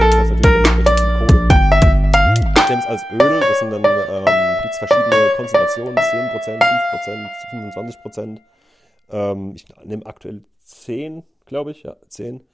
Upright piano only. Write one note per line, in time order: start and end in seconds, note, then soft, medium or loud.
0.01 0.19 A4 medium
0.44 0.62 A#4 medium
0.86 1.46 D5 medium
1.50 1.68 G5 medium
1.72 1.90 E5 medium
2.14 2.32 F5 medium
2.57 3.17 G5 medium
3.20 3.38 D5 medium
3.41 3.60 C#5 medium
3.84 4.02 D5 medium
4.27 4.87 E5 medium
4.91 5.09 D5 medium
5.12 5.30 C#5 medium
5.54 5.72 D5 medium
5.97 6.57 E5 medium
6.61 7.85 F5 medium